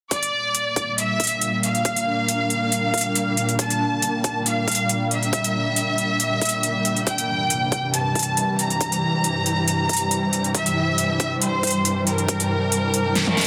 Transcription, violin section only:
0.11 D5
0.98 E5
1.63 F5
3.59 A5
4.46 F5
5.11 E5
7.07 G5
7.94 A5
8.59 A#5
10.55 E5
11.42 C5
12.07 A#4

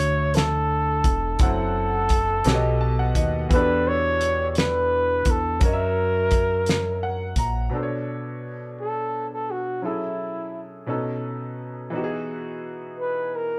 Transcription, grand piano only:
Already playing: D3 A3 E4 F#4 C#5
1.39 F#3 C4 E4 A4 F#5
2.45 B2 B3 G4 A4 C#5
2.54 D#5
2.81 A5
2.99 F#5
3.16 D#5
3.49 E3 B3 F#4
3.53 D4 G4 A4
5.60 F#3 F#4 A#4
5.65 C#5 D#5
5.73 E5
7.03 F#5
7.38 A#5
7.70 B2 B3 D4
7.75 A4 C5
7.83 C#5
9.82 F#3 C#4 E4 G#4 A4
10.86 B2 B3 C#4 D#4 A4
11.90 E3 B3 D#4
11.95 F#4 G4
12.04 G#4

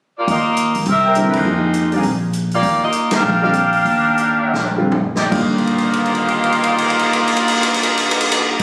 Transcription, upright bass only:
0.28 D#2
0.76 C#2
0.86 C2
1.33 muted upright bass stroke
1.45 F2
2.04 A#1
2.63 D#2
3.23 A#1
3.85 D#2
4.54 A#1
5.32 D#2

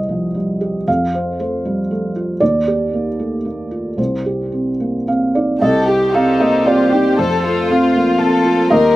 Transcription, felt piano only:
Already playing: C2 G3 C5 D#5
0.09 F3
0.34 G3
0.61 G4
0.88 F2 F5
1.14 C5
1.39 A3 C5
1.65 G3
1.91 A3
2.16 F4
2.40 D#2 D5
2.67 G4
2.93 A#3
3.19 A3
3.45 A#3
3.71 F4
3.97 C2 C5
4.26 G4
4.52 C4
4.80 A#3
5.07 C4 F5
5.35 D#4 D5
5.62 C2 D#5
5.88 G4
6.15 C4 F5
6.40 A#3 D#5
6.66 C4 D5
6.92 D#4
7.19 F2 C5
7.44 A4
7.70 C4
7.96 A#3
8.19 C4
8.45 F4
8.70 D#2 D#5

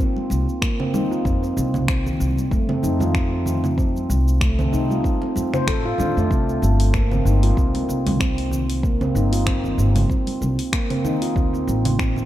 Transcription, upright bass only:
0.31 C2
1.25 F2
1.57 C2
2.20 C2
2.51 F2
2.83 F2
4.10 C2
4.73 C2
5.36 F2
5.67 A2
5.99 A2
6.16 F2
6.31 C2
6.62 G1
7.25 G1
7.57 C2
7.89 C2
9.15 G1
9.78 G1
10.41 C2
11.36 D2
11.67 A1

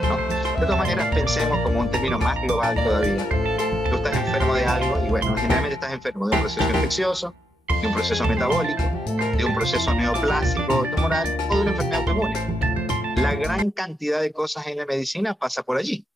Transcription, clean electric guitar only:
0.04 C6
0.18 C5
0.31 A5
0.45 C6
0.72 A5
0.85 C6
1.00 F5
1.12 A#5
1.27 D6
1.39 D5
1.53 A#5
1.94 A#5
2.08 D6
2.22 D5
2.36 A#5
2.49 D6
2.63 D5
2.76 A#5
3.03 D5
3.31 C5
3.46 A5
3.58 C6
3.86 A5
4.12 C5
4.27 A5
4.40 C6
4.55 C5
4.68 A5
4.81 C6
5.22 C6
5.37 C5
5.51 G5 A#5 C6
6.33 G5 A#5 C6
6.60 G5 A#5 C6
6.74 G5 A#5 C6
7.70 C6
7.84 A5
7.97 C5
8.24 A5
8.37 C5
8.50 C6
8.64 A5
8.77 C5
9.19 C5
9.46 A5
9.60 C5
9.73 C6
9.87 A#5
10.01 D5
10.14 D6
10.28 A#5
10.42 D5
10.57 D6
10.70 A#5
10.85 D5
10.98 D6
11.12 A#5
11.25 D5
11.52 A#5
11.67 D5
11.94 A#5
12.07 C6
12.22 A5
12.35 C5
12.63 A5
12.76 C5
12.90 C6
13.04 A5
13.18 C5
13.59 C5

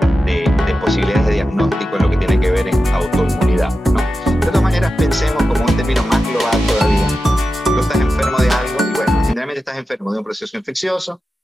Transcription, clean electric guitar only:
Already playing: A3 F#4
0.02 C#3
0.30 E4
0.59 A3 E4 F#4
0.87 F#4
1.15 E3
1.72 A3 E4 F#4
2.28 B2
2.57 D4
2.85 B3 D4 F#4
3.13 F#4
3.41 F#3
3.98 B3 D4 F#4
4.54 A2
4.83 C#4
5.11 A3 C#4 E4
5.39 E4
5.68 E3
6.24 A3 C#4 E4
6.81 D3 F#4
7.09 D4
7.38 A3 D4 F#4
7.66 A3
7.94 D4
8.22 F#4
8.51 A3 D4 F#4
9.07 C#3 F#4

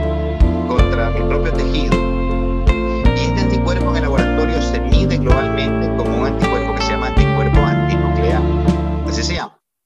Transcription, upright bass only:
Already playing: D2
0.40 E2
0.79 F1
2.68 A1
3.05 A#1
4.92 G1
5.30 A1
7.17 C#2
7.55 D2

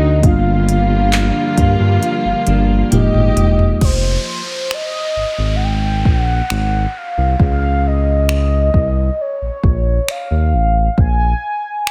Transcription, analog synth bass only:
Already playing: D2
0.23 G1
1.58 G2
1.80 G2
2.25 G1
2.47 G1
2.92 F1
3.14 G1
3.37 E1
3.82 F1
5.16 G#1
5.38 G#1
6.06 A#1
6.50 G#1
7.17 C2
7.40 C#2
8.74 C2
9.42 A#1
9.64 A#1
10.31 D#2
10.53 A1
10.98 A#1

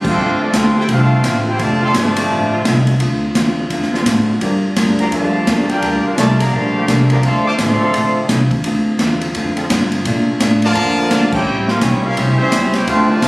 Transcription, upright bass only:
Already playing: G2
0.18 F2
0.53 D2
0.88 C2
1.59 F1
1.94 G1
2.30 A1
2.65 C2
3.00 D2
3.35 E2
3.70 F2
4.06 A2
4.41 G2
4.76 D2
5.12 F2
5.47 E2
5.70 muted upright bass stroke
5.82 D2
6.05 muted upright bass stroke
6.17 C2
6.53 A#1
6.88 C2
7.23 D2
7.58 A1
7.80 muted upright bass stroke
7.94 A#1
8.29 C2
8.64 D2
8.99 E2
9.35 F2
9.70 G2
10.05 A#2
10.27 muted upright bass stroke
10.40 A2
10.75 F2
11.11 D2
11.46 A1
11.81 B1
12.04 muted upright bass stroke
12.17 C2
12.51 C#2
12.87 D2
13.22 A#1

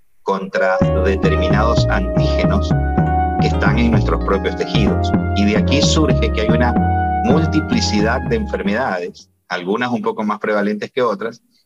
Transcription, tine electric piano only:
0.80 C#4 D#4 F4 F#4
1.34 F3 C#4 D#4 G#4
2.15 C#4 D#4 F4 F#4
2.96 F#3 C#4 D#4
3.00 F4
3.06 F#4
3.50 F3 C#4 D#4 G#4
4.06 C#5
4.21 D#5
4.33 G#5
4.48 F#5
4.60 F5
4.75 D#5
4.85 F3 G#3 D#4 G4
5.67 F3 G#3 D#4 F4
6.48 F3 G#3 D#4 A#4
7.29 F3 G#3 D#4 G4
7.83 F3 G3 G#3 D#4
8.64 F3 G#3 D#4 G4

